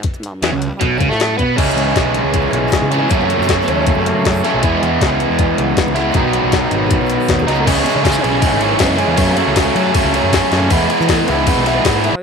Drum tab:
CC |----------------|x---------------|----------------|----------------|
RD |----------------|----------------|----------------|----------------|
HH |x-x-x-x-x-x-x-x-|x-x-x-x-x-x-x-x-|x-x-x-x-x-x-x-x-|x-x-x-x-x-x-x-x-|
SD |----o------oo---|----o-------o---|----o-------o-o-|----o-------o-o-|
BD |o-------o-o---o-|o---o---o---o---|o---o---o---o---|o---o---o---o---|

CC |----------------|x---------------|----------------|----------------|
RD |----------------|x-x-x-x-x-x-x-x-|x-x-x-x-x-x-x-x-|x-x-x-x-x-x-x-x-|
HH |x-x-x-x-x-x-x-x-|----------------|----------------|----------------|
SD |----o-------o-o-|----o-------o---|----o-------o-o-|----o-----o-o---|
BD |o---o---o---o---|o---o---o---o---|o---o---o---o---|o---o---o---o---|